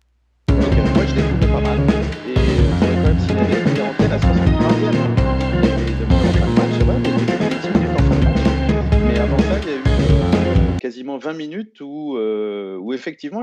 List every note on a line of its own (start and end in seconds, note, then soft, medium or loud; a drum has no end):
0.48 2.08 C#2 medium
0.48 0.71 C#3 medium
0.48 kick loud
0.48 ride medium
0.60 snare soft
0.72 1.17 C4 medium
0.72 kick medium
0.72 ride medium
0.72 high conga medium
0.84 snare medium
0.95 snare loud
0.95 ride medium
1.18 1.30 G#3 medium
1.18 snare soft
1.18 ride medium
1.18 high conga medium
1.31 low conga medium
1.42 1.77 G#3 medium
1.42 kick loud
1.42 ride medium
1.65 ride medium
1.78 1.88 C#3 medium
1.78 high conga medium
1.89 2.01 G#3 medium
1.89 snare loud
1.89 ride medium
2.01 snare soft
2.12 ride medium
2.36 2.67 C#2 medium
2.36 2.47 G#3 loud
2.36 kick loud
2.36 open hi-hat medium
2.47 2.56 C#3 medium
2.47 snare soft
2.58 2.71 C#3 medium
2.58 kick loud
2.58 ride medium
2.58 high conga medium
2.72 3.49 F2 medium
2.82 2.95 G#3 medium
2.82 snare loud
2.82 ride medium
2.95 3.03 F3 medium
3.05 kick medium
3.05 ride medium
3.05 high conga medium
3.19 low conga medium
3.28 3.52 G#3 loud
3.28 ride medium
3.28 low conga medium
3.42 snare soft
3.52 3.64 F3 medium
3.52 snare soft
3.52 ride medium
3.65 3.76 C#3 loud
3.65 snare medium
3.65 high conga medium
3.75 3.88 G#3 medium
3.75 ride medium
3.99 4.18 G#1 medium
3.99 4.09 C#3 medium
3.99 snare loud
3.99 ride medium
3.99 low conga medium
4.12 4.17 G#3 medium
4.22 4.54 F2 medium
4.22 4.46 F3 loud
4.22 kick loud
4.22 ride medium
4.36 snare soft
4.46 4.92 D#4 medium
4.46 kick medium
4.46 ride medium
4.46 high conga medium
4.59 5.13 A#2 loud
4.59 snare medium
4.69 snare loud
4.69 ride medium
4.92 5.05 C4 medium
4.92 snare soft
4.92 ride medium
4.92 high conga medium
5.05 low conga medium
5.17 6.07 C2 loud
5.17 5.52 C4 loud
5.17 kick loud
5.17 ride medium
5.40 ride medium
5.53 5.63 F3 medium
5.53 high conga medium
5.63 5.76 C4 loud
5.63 snare loud
5.63 ride medium
5.77 snare soft
5.87 ride medium
6.10 6.42 F2 loud
6.10 6.22 C4 loud
6.10 kick loud
6.10 open hi-hat medium
6.23 6.31 F3 medium
6.23 snare soft
6.33 6.46 F3 medium
6.33 kick medium
6.33 ride medium
6.33 high conga medium
6.47 7.24 A#2 medium
6.56 6.70 C4 loud
6.56 snare loud
6.56 ride medium
6.70 6.78 G#3 medium
6.80 kick medium
6.80 ride medium
6.80 high conga medium
6.94 low conga medium
7.04 7.16 C4 loud
7.04 ride medium
7.04 low conga medium
7.17 snare soft
7.28 7.37 F3 medium
7.28 snare soft
7.28 ride medium
7.40 7.48 G#3 medium
7.40 snare medium
7.40 high conga medium
7.51 7.57 C4 medium
7.51 ride medium
7.64 7.72 F3 medium
7.75 7.93 D#2 medium
7.75 7.86 F3 medium
7.75 snare loud
7.75 ride medium
7.75 low conga medium
7.88 7.97 F3 medium
7.98 9.58 C#2 loud
7.98 8.21 C#3 loud
7.98 kick loud
7.98 ride medium
8.11 snare soft
8.22 8.68 C4 medium
8.22 kick medium
8.22 ride medium
8.22 high conga medium
8.35 snare medium
8.45 snare loud
8.45 ride medium
8.69 8.81 G#3 loud
8.69 snare soft
8.69 ride medium
8.69 high conga medium
8.81 low conga medium
8.92 9.27 G#3 loud
8.92 kick medium
8.92 ride medium
9.16 ride medium
9.28 9.38 C#3 medium
9.28 high conga medium
9.39 9.51 G#3 loud
9.39 snare loud
9.39 ride medium
9.51 snare soft
9.62 ride medium
9.85 10.17 C#2 medium
9.85 9.97 G#3 loud
9.85 kick loud
9.85 open hi-hat medium
9.98 10.06 C#3 medium
9.98 snare medium
10.09 10.21 C#3 medium
10.09 kick medium
10.09 ride medium
10.09 high conga medium
10.22 10.79 F2 medium
10.32 10.44 G#3 loud
10.32 snare loud
10.32 ride medium
10.45 10.53 F3 medium
10.55 kick medium
10.55 ride medium
10.55 high conga medium
10.68 low conga medium